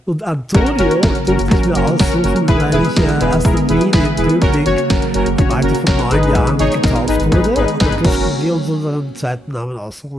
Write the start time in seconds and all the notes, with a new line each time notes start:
0.54 F#1 C#3 F#3 A#3 C#4 F#4 A#4, kick, closed hi-hat
0.66 closed hi-hat
0.79 F#1 C#4 F#4 A#4, closed hi-hat
0.91 closed hi-hat
1.03 F#1 C#4 F#4 A#4, kick, snare, closed hi-hat
1.15 closed hi-hat
1.27 F#1 C#4 F#4 A#4, closed hi-hat
1.39 F#1, closed hi-hat
1.51 F#1 C#4 F#4 A#4, kick, closed hi-hat
1.63 closed hi-hat
1.75 F#1 C#4 F#4 A#4, closed hi-hat
1.87 closed hi-hat
1.99 F#1 C#4 F#4 A#4, kick, snare, closed hi-hat
2.12 closed hi-hat
2.24 F#1 C#4 F#4 A#4, closed hi-hat
2.36 closed hi-hat
2.48 E1 E3 G#3 B3 E4 G#4 B4, kick, closed hi-hat
2.60 closed hi-hat
2.72 E1 E4 G#4 B4, closed hi-hat
2.85 closed hi-hat
2.96 E1 E4 G#4 A#4, kick, snare, closed hi-hat
3.09 closed hi-hat
3.20 E1 E4 G#4 B4, closed hi-hat
3.33 E1, closed hi-hat
3.45 E1 E4 G#4 A#4, kick, closed hi-hat
3.57 closed hi-hat
3.69 E1 E4 G#4 B4, closed hi-hat
3.81 closed hi-hat
3.93 E1 E4 G#4 B4, kick, snare, closed hi-hat
4.05 closed hi-hat
4.17 E1 E4 G#4 B4, closed hi-hat
4.29 closed hi-hat
4.41 F#1 C#3 F#3 A#3 C#4 F#4 A#4, kick, closed hi-hat
4.54 closed hi-hat
4.66 F#1 C#4 F#4 C#5, closed hi-hat
4.78 closed hi-hat
4.90 F#1 C#4 F#4 A#4, kick, snare, closed hi-hat
5.02 closed hi-hat
5.14 F#1 C#4 F#4 A#4, closed hi-hat
5.26 F#1, closed hi-hat
5.38 F#1 C#4 F#4 C#5, kick, closed hi-hat
5.51 closed hi-hat
5.62 F#1 C#4 F#4 A#4, closed hi-hat
5.75 closed hi-hat
5.87 F#1 C#4 F#4 A#4, kick, snare, closed hi-hat
5.99 closed hi-hat
6.11 G#1 D#3 G#3 B3 D#4 G#4 B4, closed hi-hat
6.23 closed hi-hat
6.35 kick, closed hi-hat
6.47 closed hi-hat
6.59 G#1 D#4 G#4 C#5, closed hi-hat
6.72 closed hi-hat
6.83 G#1 D#4 G#4 A#4, kick, snare, closed hi-hat
6.96 closed hi-hat
7.08 G#1 D#4 G#4 B4, closed hi-hat
7.20 G#1, closed hi-hat
7.32 G#1 D#4 G#4 B4, kick, closed hi-hat
7.44 closed hi-hat
7.56 G#1 D#4 G#4 B4, closed hi-hat
7.68 closed hi-hat
7.80 G#1 D#4 G#4 B4, kick, snare, closed hi-hat
7.92 closed hi-hat
8.04 F#1 F#3 A#3 C#4 F#4 A#4, kick, crash